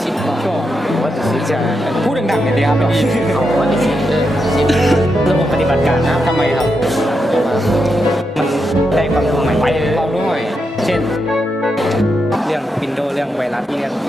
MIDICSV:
0, 0, Header, 1, 13, 480
1, 0, Start_track
1, 0, Key_signature, 3, "major"
1, 0, Tempo, 354820
1, 238, Time_signature, 3, 2, 24, 8
1, 6475, Tempo, 364520
1, 8875, Tempo, 357356
1, 16592, End_track
2, 0, Start_track
2, 0, Title_t, "Flute"
2, 0, Program_c, 0, 73
2, 15141, Note_on_c, 0, 81, 42
2, 15225, Note_off_c, 0, 81, 0
2, 15606, Note_on_c, 0, 81, 43
2, 15691, Note_off_c, 0, 81, 0
2, 16592, End_track
3, 0, Start_track
3, 0, Title_t, "Oboe"
3, 0, Program_c, 1, 68
3, 15136, Note_on_c, 1, 73, 43
3, 15307, Note_off_c, 1, 73, 0
3, 15604, Note_on_c, 1, 73, 41
3, 15775, Note_off_c, 1, 73, 0
3, 16592, End_track
4, 0, Start_track
4, 0, Title_t, "Violin section"
4, 0, Program_c, 2, 48
4, 731, Note_on_c, 2, 73, 39
4, 1083, Note_off_c, 2, 73, 0
4, 1214, Note_on_c, 2, 73, 47
4, 1562, Note_off_c, 2, 73, 0
4, 2166, Note_on_c, 2, 74, 51
4, 2524, Note_off_c, 2, 74, 0
4, 2647, Note_on_c, 2, 74, 43
4, 3016, Note_off_c, 2, 74, 0
4, 3136, Note_on_c, 2, 76, 39
4, 3362, Note_off_c, 2, 76, 0
4, 3372, Note_on_c, 2, 73, 35
4, 3615, Note_off_c, 2, 73, 0
4, 3624, Note_on_c, 2, 76, 39
4, 3844, Note_on_c, 2, 73, 36
4, 3860, Note_off_c, 2, 76, 0
4, 4090, Note_off_c, 2, 73, 0
4, 4095, Note_on_c, 2, 76, 39
4, 4319, Note_off_c, 2, 76, 0
4, 4328, Note_on_c, 2, 73, 40
4, 4568, Note_on_c, 2, 77, 38
4, 4573, Note_off_c, 2, 73, 0
4, 4794, Note_off_c, 2, 77, 0
4, 4813, Note_on_c, 2, 73, 38
4, 5051, Note_off_c, 2, 73, 0
4, 5051, Note_on_c, 2, 77, 41
4, 5289, Note_off_c, 2, 77, 0
4, 5292, Note_on_c, 2, 73, 41
4, 5526, Note_on_c, 2, 77, 42
4, 5528, Note_off_c, 2, 73, 0
4, 5746, Note_off_c, 2, 77, 0
4, 5749, Note_on_c, 2, 73, 45
4, 5992, Note_off_c, 2, 73, 0
4, 5996, Note_on_c, 2, 78, 48
4, 6218, Note_off_c, 2, 78, 0
4, 6225, Note_on_c, 2, 73, 42
4, 6461, Note_on_c, 2, 78, 48
4, 6469, Note_off_c, 2, 73, 0
4, 6690, Note_on_c, 2, 73, 45
4, 6703, Note_off_c, 2, 78, 0
4, 6926, Note_on_c, 2, 74, 41
4, 6937, Note_off_c, 2, 73, 0
4, 7159, Note_off_c, 2, 74, 0
4, 7174, Note_on_c, 2, 71, 41
4, 7408, Note_on_c, 2, 76, 44
4, 7422, Note_off_c, 2, 71, 0
4, 7636, Note_on_c, 2, 71, 39
4, 7641, Note_off_c, 2, 76, 0
4, 7882, Note_on_c, 2, 80, 49
4, 7894, Note_off_c, 2, 71, 0
4, 7985, Note_off_c, 2, 80, 0
4, 8131, Note_on_c, 2, 81, 46
4, 8233, Note_off_c, 2, 81, 0
4, 8380, Note_on_c, 2, 83, 47
4, 8857, Note_off_c, 2, 83, 0
4, 9353, Note_on_c, 2, 73, 39
4, 9461, Note_off_c, 2, 73, 0
4, 9841, Note_on_c, 2, 73, 41
4, 9949, Note_off_c, 2, 73, 0
4, 10789, Note_on_c, 2, 73, 49
4, 10897, Note_off_c, 2, 73, 0
4, 11292, Note_on_c, 2, 73, 47
4, 11399, Note_off_c, 2, 73, 0
4, 11757, Note_on_c, 2, 73, 45
4, 11864, Note_off_c, 2, 73, 0
4, 12220, Note_on_c, 2, 71, 43
4, 12327, Note_off_c, 2, 71, 0
4, 12691, Note_on_c, 2, 71, 38
4, 12798, Note_off_c, 2, 71, 0
4, 13664, Note_on_c, 2, 73, 43
4, 13897, Note_off_c, 2, 73, 0
4, 13908, Note_on_c, 2, 74, 38
4, 14008, Note_off_c, 2, 74, 0
4, 14165, Note_on_c, 2, 76, 36
4, 14644, Note_off_c, 2, 76, 0
4, 15121, Note_on_c, 2, 73, 52
4, 15480, Note_off_c, 2, 73, 0
4, 15610, Note_on_c, 2, 73, 51
4, 15961, Note_off_c, 2, 73, 0
4, 16592, End_track
5, 0, Start_track
5, 0, Title_t, "Clarinet"
5, 0, Program_c, 3, 71
5, 14174, Note_on_c, 3, 64, 49
5, 14624, Note_off_c, 3, 64, 0
5, 14657, Note_on_c, 3, 69, 67
5, 14765, Note_off_c, 3, 69, 0
5, 14902, Note_on_c, 3, 71, 65
5, 15008, Note_off_c, 3, 71, 0
5, 15129, Note_on_c, 3, 73, 72
5, 15364, Note_off_c, 3, 73, 0
5, 15383, Note_on_c, 3, 69, 63
5, 15610, Note_off_c, 3, 69, 0
5, 15619, Note_on_c, 3, 71, 68
5, 15723, Note_off_c, 3, 71, 0
5, 15840, Note_on_c, 3, 69, 62
5, 16064, Note_off_c, 3, 69, 0
5, 16072, Note_on_c, 3, 65, 66
5, 16592, Note_off_c, 3, 65, 0
5, 16592, End_track
6, 0, Start_track
6, 0, Title_t, "Violin section"
6, 0, Program_c, 4, 48
6, 724, Note_on_c, 4, 69, 38
6, 1079, Note_off_c, 4, 69, 0
6, 1216, Note_on_c, 4, 69, 52
6, 1563, Note_off_c, 4, 69, 0
6, 2174, Note_on_c, 4, 68, 49
6, 2529, Note_off_c, 4, 68, 0
6, 2646, Note_on_c, 4, 68, 44
6, 3015, Note_off_c, 4, 68, 0
6, 3140, Note_on_c, 4, 69, 38
6, 3365, Note_off_c, 4, 69, 0
6, 3385, Note_on_c, 4, 73, 38
6, 3622, Note_off_c, 4, 73, 0
6, 3639, Note_on_c, 4, 69, 35
6, 3861, Note_on_c, 4, 73, 39
6, 3867, Note_off_c, 4, 69, 0
6, 4098, Note_off_c, 4, 73, 0
6, 4106, Note_on_c, 4, 69, 37
6, 4325, Note_off_c, 4, 69, 0
6, 4344, Note_on_c, 4, 73, 37
6, 4577, Note_on_c, 4, 71, 41
6, 4581, Note_off_c, 4, 73, 0
6, 4799, Note_off_c, 4, 71, 0
6, 4814, Note_on_c, 4, 68, 40
6, 5052, Note_off_c, 4, 68, 0
6, 5062, Note_on_c, 4, 71, 39
6, 5295, Note_off_c, 4, 71, 0
6, 5300, Note_on_c, 4, 68, 43
6, 5532, Note_off_c, 4, 68, 0
6, 5537, Note_on_c, 4, 71, 41
6, 5752, Note_off_c, 4, 71, 0
6, 5774, Note_on_c, 4, 68, 42
6, 6004, Note_off_c, 4, 68, 0
6, 6013, Note_on_c, 4, 69, 48
6, 6227, Note_off_c, 4, 69, 0
6, 6238, Note_on_c, 4, 66, 43
6, 6475, Note_on_c, 4, 69, 46
6, 6476, Note_off_c, 4, 66, 0
6, 6710, Note_off_c, 4, 69, 0
6, 6720, Note_on_c, 4, 66, 44
6, 6942, Note_on_c, 4, 71, 46
6, 6953, Note_off_c, 4, 66, 0
6, 7168, Note_off_c, 4, 71, 0
6, 7178, Note_on_c, 4, 74, 41
6, 7408, Note_on_c, 4, 71, 38
6, 7424, Note_off_c, 4, 74, 0
6, 7641, Note_off_c, 4, 71, 0
6, 7657, Note_on_c, 4, 76, 35
6, 7905, Note_off_c, 4, 76, 0
6, 7905, Note_on_c, 4, 71, 40
6, 8151, Note_off_c, 4, 71, 0
6, 8151, Note_on_c, 4, 76, 36
6, 8390, Note_on_c, 4, 71, 37
6, 8395, Note_off_c, 4, 76, 0
6, 8617, Note_off_c, 4, 71, 0
6, 8639, Note_on_c, 4, 76, 36
6, 8876, Note_off_c, 4, 76, 0
6, 9369, Note_on_c, 4, 69, 38
6, 9476, Note_off_c, 4, 69, 0
6, 9848, Note_on_c, 4, 69, 45
6, 9956, Note_off_c, 4, 69, 0
6, 10793, Note_on_c, 4, 71, 48
6, 10900, Note_off_c, 4, 71, 0
6, 11279, Note_on_c, 4, 71, 49
6, 11386, Note_off_c, 4, 71, 0
6, 11752, Note_on_c, 4, 69, 44
6, 11860, Note_off_c, 4, 69, 0
6, 12226, Note_on_c, 4, 66, 43
6, 12334, Note_off_c, 4, 66, 0
6, 12690, Note_on_c, 4, 66, 39
6, 12797, Note_off_c, 4, 66, 0
6, 13678, Note_on_c, 4, 64, 34
6, 13785, Note_off_c, 4, 64, 0
6, 14178, Note_on_c, 4, 64, 34
6, 14285, Note_off_c, 4, 64, 0
6, 15153, Note_on_c, 4, 73, 50
6, 15498, Note_off_c, 4, 73, 0
6, 15623, Note_on_c, 4, 73, 50
6, 15968, Note_off_c, 4, 73, 0
6, 16592, End_track
7, 0, Start_track
7, 0, Title_t, "Viola section"
7, 0, Program_c, 5, 48
7, 721, Note_on_c, 5, 64, 38
7, 1078, Note_off_c, 5, 64, 0
7, 1199, Note_on_c, 5, 64, 45
7, 1554, Note_off_c, 5, 64, 0
7, 2156, Note_on_c, 5, 64, 50
7, 2519, Note_off_c, 5, 64, 0
7, 2655, Note_on_c, 5, 64, 45
7, 3021, Note_off_c, 5, 64, 0
7, 3133, Note_on_c, 5, 61, 40
7, 3361, Note_off_c, 5, 61, 0
7, 3376, Note_on_c, 5, 64, 38
7, 3614, Note_on_c, 5, 61, 38
7, 3617, Note_off_c, 5, 64, 0
7, 3850, Note_on_c, 5, 64, 38
7, 3855, Note_off_c, 5, 61, 0
7, 4092, Note_off_c, 5, 64, 0
7, 4092, Note_on_c, 5, 61, 39
7, 4318, Note_off_c, 5, 61, 0
7, 4332, Note_on_c, 5, 64, 36
7, 4572, Note_on_c, 5, 59, 46
7, 4575, Note_off_c, 5, 64, 0
7, 4796, Note_off_c, 5, 59, 0
7, 4810, Note_on_c, 5, 61, 41
7, 5047, Note_on_c, 5, 59, 43
7, 5050, Note_off_c, 5, 61, 0
7, 5277, Note_on_c, 5, 61, 46
7, 5287, Note_off_c, 5, 59, 0
7, 5514, Note_on_c, 5, 59, 47
7, 5521, Note_off_c, 5, 61, 0
7, 5740, Note_off_c, 5, 59, 0
7, 5747, Note_on_c, 5, 61, 44
7, 5983, Note_off_c, 5, 61, 0
7, 6000, Note_on_c, 5, 61, 53
7, 6220, Note_off_c, 5, 61, 0
7, 6236, Note_on_c, 5, 66, 45
7, 6475, Note_off_c, 5, 66, 0
7, 6482, Note_on_c, 5, 61, 45
7, 6713, Note_off_c, 5, 61, 0
7, 6718, Note_on_c, 5, 66, 47
7, 6951, Note_off_c, 5, 66, 0
7, 6952, Note_on_c, 5, 62, 45
7, 7173, Note_off_c, 5, 62, 0
7, 7184, Note_on_c, 5, 66, 40
7, 7426, Note_off_c, 5, 66, 0
7, 7436, Note_on_c, 5, 64, 44
7, 7656, Note_off_c, 5, 64, 0
7, 7674, Note_on_c, 5, 68, 38
7, 7906, Note_on_c, 5, 64, 40
7, 7913, Note_off_c, 5, 68, 0
7, 8148, Note_on_c, 5, 68, 37
7, 8152, Note_off_c, 5, 64, 0
7, 8393, Note_on_c, 5, 64, 38
7, 8394, Note_off_c, 5, 68, 0
7, 8619, Note_off_c, 5, 64, 0
7, 8635, Note_on_c, 5, 68, 34
7, 8874, Note_off_c, 5, 68, 0
7, 9343, Note_on_c, 5, 64, 40
7, 9451, Note_off_c, 5, 64, 0
7, 9835, Note_on_c, 5, 64, 42
7, 9942, Note_off_c, 5, 64, 0
7, 10793, Note_on_c, 5, 61, 46
7, 10900, Note_off_c, 5, 61, 0
7, 11277, Note_on_c, 5, 61, 51
7, 11385, Note_off_c, 5, 61, 0
7, 11749, Note_on_c, 5, 61, 49
7, 11856, Note_off_c, 5, 61, 0
7, 12214, Note_on_c, 5, 62, 45
7, 12321, Note_off_c, 5, 62, 0
7, 12694, Note_on_c, 5, 62, 42
7, 12802, Note_off_c, 5, 62, 0
7, 13670, Note_on_c, 5, 61, 35
7, 13778, Note_off_c, 5, 61, 0
7, 14165, Note_on_c, 5, 61, 31
7, 14273, Note_off_c, 5, 61, 0
7, 15141, Note_on_c, 5, 61, 50
7, 15491, Note_off_c, 5, 61, 0
7, 15618, Note_on_c, 5, 61, 49
7, 15966, Note_off_c, 5, 61, 0
7, 16592, End_track
8, 0, Start_track
8, 0, Title_t, "Harp"
8, 0, Program_c, 6, 46
8, 240, Note_on_c, 6, 45, 38
8, 483, Note_on_c, 6, 61, 29
8, 723, Note_on_c, 6, 52, 32
8, 951, Note_off_c, 6, 61, 0
8, 967, Note_on_c, 6, 61, 35
8, 1189, Note_off_c, 6, 52, 0
8, 1205, Note_on_c, 6, 52, 40
8, 1422, Note_off_c, 6, 61, 0
8, 1438, Note_on_c, 6, 61, 46
8, 1657, Note_off_c, 6, 45, 0
8, 1673, Note_on_c, 6, 45, 53
8, 1695, Note_off_c, 6, 61, 0
8, 1698, Note_off_c, 6, 52, 0
8, 1911, Note_on_c, 6, 62, 41
8, 2148, Note_on_c, 6, 52, 41
8, 2373, Note_off_c, 6, 62, 0
8, 2389, Note_on_c, 6, 62, 40
8, 2617, Note_off_c, 6, 52, 0
8, 2633, Note_on_c, 6, 52, 34
8, 2871, Note_off_c, 6, 62, 0
8, 2878, Note_off_c, 6, 45, 0
8, 2887, Note_on_c, 6, 62, 35
8, 2894, Note_on_c, 6, 45, 39
8, 2957, Note_on_c, 6, 61, 31
8, 3016, Note_on_c, 6, 64, 32
8, 3077, Note_on_c, 6, 69, 30
8, 3154, Note_off_c, 6, 52, 0
8, 3156, Note_off_c, 6, 62, 0
8, 4333, Note_on_c, 6, 44, 38
8, 4383, Note_off_c, 6, 61, 0
8, 4399, Note_on_c, 6, 61, 32
8, 4459, Note_on_c, 6, 65, 33
8, 4473, Note_off_c, 6, 45, 0
8, 4516, Note_on_c, 6, 71, 33
8, 4534, Note_off_c, 6, 64, 0
8, 4565, Note_off_c, 6, 69, 0
8, 5754, Note_on_c, 6, 42, 45
8, 5805, Note_off_c, 6, 61, 0
8, 5821, Note_on_c, 6, 61, 38
8, 5878, Note_on_c, 6, 66, 39
8, 5895, Note_off_c, 6, 44, 0
8, 5941, Note_on_c, 6, 69, 38
8, 5959, Note_off_c, 6, 65, 0
8, 5987, Note_off_c, 6, 71, 0
8, 6714, Note_on_c, 6, 50, 45
8, 6770, Note_on_c, 6, 59, 37
8, 6813, Note_off_c, 6, 66, 0
8, 6828, Note_on_c, 6, 66, 41
8, 6847, Note_off_c, 6, 42, 0
8, 6880, Note_off_c, 6, 61, 0
8, 6890, Note_on_c, 6, 71, 38
8, 6938, Note_off_c, 6, 69, 0
8, 7194, Note_on_c, 6, 52, 41
8, 7235, Note_off_c, 6, 59, 0
8, 7251, Note_on_c, 6, 59, 34
8, 7310, Note_on_c, 6, 68, 34
8, 7331, Note_off_c, 6, 50, 0
8, 7357, Note_off_c, 6, 71, 0
8, 7373, Note_on_c, 6, 71, 35
8, 7388, Note_off_c, 6, 66, 0
8, 8642, Note_on_c, 6, 45, 36
8, 8705, Note_on_c, 6, 57, 32
8, 8762, Note_on_c, 6, 69, 31
8, 8777, Note_off_c, 6, 52, 0
8, 8805, Note_off_c, 6, 59, 0
8, 8819, Note_on_c, 6, 73, 34
8, 8835, Note_off_c, 6, 68, 0
8, 8866, Note_off_c, 6, 71, 0
8, 10077, Note_on_c, 6, 44, 46
8, 10137, Note_on_c, 6, 61, 36
8, 10199, Note_on_c, 6, 71, 39
8, 10216, Note_off_c, 6, 45, 0
8, 10242, Note_off_c, 6, 73, 0
8, 10248, Note_off_c, 6, 57, 0
8, 10259, Note_on_c, 6, 73, 36
8, 10277, Note_off_c, 6, 69, 0
8, 11508, Note_on_c, 6, 42, 47
8, 11553, Note_off_c, 6, 61, 0
8, 11569, Note_on_c, 6, 61, 40
8, 11631, Note_on_c, 6, 69, 41
8, 11649, Note_off_c, 6, 44, 0
8, 11677, Note_off_c, 6, 73, 0
8, 11694, Note_on_c, 6, 73, 39
8, 11710, Note_off_c, 6, 71, 0
8, 11984, Note_on_c, 6, 50, 43
8, 12044, Note_on_c, 6, 62, 37
8, 12104, Note_on_c, 6, 66, 41
8, 12119, Note_off_c, 6, 42, 0
8, 12149, Note_off_c, 6, 61, 0
8, 12166, Note_on_c, 6, 71, 37
8, 12180, Note_off_c, 6, 69, 0
8, 12211, Note_off_c, 6, 73, 0
8, 12461, Note_on_c, 6, 52, 41
8, 12501, Note_off_c, 6, 62, 0
8, 12518, Note_on_c, 6, 62, 37
8, 12562, Note_off_c, 6, 66, 0
8, 12578, Note_on_c, 6, 66, 35
8, 12596, Note_off_c, 6, 50, 0
8, 12623, Note_off_c, 6, 71, 0
8, 12639, Note_on_c, 6, 71, 35
8, 12945, Note_on_c, 6, 45, 35
8, 13002, Note_on_c, 6, 61, 28
8, 13062, Note_on_c, 6, 64, 28
8, 13084, Note_off_c, 6, 52, 0
8, 13112, Note_off_c, 6, 62, 0
8, 13123, Note_on_c, 6, 69, 30
8, 13143, Note_off_c, 6, 66, 0
8, 13173, Note_off_c, 6, 71, 0
8, 14406, Note_off_c, 6, 45, 0
8, 14422, Note_on_c, 6, 45, 41
8, 14464, Note_off_c, 6, 61, 0
8, 14480, Note_on_c, 6, 61, 33
8, 14526, Note_off_c, 6, 64, 0
8, 14542, Note_on_c, 6, 64, 35
8, 14589, Note_off_c, 6, 69, 0
8, 14605, Note_on_c, 6, 69, 33
8, 15842, Note_on_c, 6, 44, 46
8, 15887, Note_off_c, 6, 61, 0
8, 15904, Note_on_c, 6, 61, 37
8, 15965, Note_on_c, 6, 65, 39
8, 15984, Note_off_c, 6, 45, 0
8, 16028, Note_on_c, 6, 71, 38
8, 16044, Note_off_c, 6, 64, 0
8, 16076, Note_off_c, 6, 69, 0
8, 16592, Note_off_c, 6, 44, 0
8, 16592, Note_off_c, 6, 61, 0
8, 16592, Note_off_c, 6, 65, 0
8, 16592, Note_off_c, 6, 71, 0
8, 16592, End_track
9, 0, Start_track
9, 0, Title_t, "Bassoon"
9, 0, Program_c, 7, 70
9, 2634, Note_on_c, 7, 52, 56
9, 3100, Note_off_c, 7, 52, 0
9, 3135, Note_on_c, 7, 57, 64
9, 3245, Note_off_c, 7, 57, 0
9, 3373, Note_on_c, 7, 59, 56
9, 3482, Note_off_c, 7, 59, 0
9, 3605, Note_on_c, 7, 61, 62
9, 4079, Note_off_c, 7, 61, 0
9, 4085, Note_on_c, 7, 59, 64
9, 4196, Note_off_c, 7, 59, 0
9, 4328, Note_on_c, 7, 57, 60
9, 4558, Note_off_c, 7, 57, 0
9, 4566, Note_on_c, 7, 53, 56
9, 5270, Note_off_c, 7, 53, 0
9, 5999, Note_on_c, 7, 57, 76
9, 6483, Note_on_c, 7, 59, 76
9, 6503, Note_off_c, 7, 57, 0
9, 6700, Note_off_c, 7, 59, 0
9, 6708, Note_on_c, 7, 57, 70
9, 6815, Note_off_c, 7, 57, 0
9, 6949, Note_on_c, 7, 56, 70
9, 7057, Note_off_c, 7, 56, 0
9, 7183, Note_on_c, 7, 54, 61
9, 7292, Note_off_c, 7, 54, 0
9, 7414, Note_on_c, 7, 54, 65
9, 7906, Note_on_c, 7, 52, 53
9, 7926, Note_off_c, 7, 54, 0
9, 8377, Note_off_c, 7, 52, 0
9, 8385, Note_on_c, 7, 52, 55
9, 8859, Note_off_c, 7, 52, 0
9, 8870, Note_on_c, 7, 57, 67
9, 9098, Note_off_c, 7, 57, 0
9, 9106, Note_on_c, 7, 59, 58
9, 9216, Note_off_c, 7, 59, 0
9, 9357, Note_on_c, 7, 61, 59
9, 9825, Note_off_c, 7, 61, 0
9, 9841, Note_on_c, 7, 59, 77
9, 9947, Note_off_c, 7, 59, 0
9, 10082, Note_on_c, 7, 57, 62
9, 10189, Note_off_c, 7, 57, 0
9, 10309, Note_on_c, 7, 53, 65
9, 11019, Note_off_c, 7, 53, 0
9, 11270, Note_on_c, 7, 49, 72
9, 11745, Note_on_c, 7, 54, 79
9, 11766, Note_off_c, 7, 49, 0
9, 11970, Note_on_c, 7, 56, 73
9, 11990, Note_off_c, 7, 54, 0
9, 12208, Note_on_c, 7, 57, 71
9, 12228, Note_off_c, 7, 56, 0
9, 12689, Note_on_c, 7, 56, 69
9, 12710, Note_off_c, 7, 57, 0
9, 12926, Note_off_c, 7, 56, 0
9, 12934, Note_on_c, 7, 59, 60
9, 13045, Note_off_c, 7, 59, 0
9, 13186, Note_on_c, 7, 57, 56
9, 14146, Note_off_c, 7, 57, 0
9, 15147, Note_on_c, 7, 57, 38
9, 15315, Note_off_c, 7, 57, 0
9, 15616, Note_on_c, 7, 57, 48
9, 15784, Note_off_c, 7, 57, 0
9, 16592, End_track
10, 0, Start_track
10, 0, Title_t, "French horn section"
10, 0, Program_c, 8, 60
10, 14646, Note_on_c, 8, 61, 51
10, 14658, Note_on_c, 8, 57, 50
10, 16030, Note_off_c, 8, 57, 0
10, 16093, Note_on_c, 8, 56, 54
10, 16592, Note_off_c, 8, 56, 0
10, 16592, Note_off_c, 8, 61, 0
10, 16592, End_track
11, 0, Start_track
11, 0, Title_t, "Cello section"
11, 0, Program_c, 10, 48
11, 242, Note_on_c, 10, 45, 49
11, 623, Note_off_c, 10, 45, 0
11, 1674, Note_on_c, 10, 45, 66
11, 2053, Note_off_c, 10, 45, 0
11, 3140, Note_on_c, 10, 45, 49
11, 4523, Note_off_c, 10, 45, 0
11, 4573, Note_on_c, 10, 44, 54
11, 5968, Note_off_c, 10, 44, 0
11, 6000, Note_on_c, 10, 42, 57
11, 6929, Note_off_c, 10, 42, 0
11, 6943, Note_on_c, 10, 38, 54
11, 7426, Note_off_c, 10, 38, 0
11, 7426, Note_on_c, 10, 40, 55
11, 8637, Note_off_c, 10, 40, 0
11, 8877, Note_on_c, 10, 45, 53
11, 9255, Note_off_c, 10, 45, 0
11, 10311, Note_on_c, 10, 44, 64
11, 10694, Note_off_c, 10, 44, 0
11, 11752, Note_on_c, 10, 42, 73
11, 12123, Note_off_c, 10, 42, 0
11, 12228, Note_on_c, 10, 38, 59
11, 12600, Note_off_c, 10, 38, 0
11, 12700, Note_on_c, 10, 40, 55
11, 13081, Note_off_c, 10, 40, 0
11, 13176, Note_on_c, 10, 45, 49
11, 13568, Note_off_c, 10, 45, 0
11, 14664, Note_on_c, 10, 45, 63
11, 15038, Note_off_c, 10, 45, 0
11, 16094, Note_on_c, 10, 44, 65
11, 16462, Note_off_c, 10, 44, 0
11, 16592, End_track
12, 0, Start_track
12, 0, Title_t, "Double bass section"
12, 0, Program_c, 11, 48
12, 3147, Note_on_c, 11, 33, 45
12, 4527, Note_off_c, 11, 33, 0
12, 4582, Note_on_c, 11, 32, 46
12, 5973, Note_off_c, 11, 32, 0
12, 5995, Note_on_c, 11, 30, 54
12, 6926, Note_off_c, 11, 30, 0
12, 6946, Note_on_c, 11, 38, 51
12, 7419, Note_on_c, 11, 28, 46
12, 7428, Note_off_c, 11, 38, 0
12, 8633, Note_off_c, 11, 28, 0
12, 8875, Note_on_c, 11, 33, 52
12, 9253, Note_off_c, 11, 33, 0
12, 10325, Note_on_c, 11, 32, 58
12, 10701, Note_off_c, 11, 32, 0
12, 11751, Note_on_c, 11, 30, 64
12, 12122, Note_off_c, 11, 30, 0
12, 12213, Note_on_c, 11, 38, 61
12, 12592, Note_off_c, 11, 38, 0
12, 12688, Note_on_c, 11, 28, 53
12, 13075, Note_off_c, 11, 28, 0
12, 13184, Note_on_c, 11, 33, 46
12, 13572, Note_off_c, 11, 33, 0
12, 14664, Note_on_c, 11, 33, 54
12, 15038, Note_off_c, 11, 33, 0
12, 16090, Note_on_c, 11, 32, 62
12, 16460, Note_off_c, 11, 32, 0
12, 16592, End_track
13, 0, Start_track
13, 0, Title_t, "Drums"
13, 233, Note_on_c, 9, 81, 28
13, 368, Note_off_c, 9, 81, 0
13, 3136, Note_on_c, 9, 81, 30
13, 3271, Note_off_c, 9, 81, 0
13, 8867, Note_on_c, 9, 81, 35
13, 9001, Note_off_c, 9, 81, 0
13, 16592, End_track
0, 0, End_of_file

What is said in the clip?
สิบช่วงวันที่สิบจะพูดดังๆหน่อยดีครับเป็นดีเอาวันที่สิบเออสิบระบบปฏิบัติการนะครับทำไมครับเดี๋ยวมามันได้ความรู้ใหม่ความรู้ใหม่เช่น เรื่อง Windows เรื่องไวรัสเรื่อง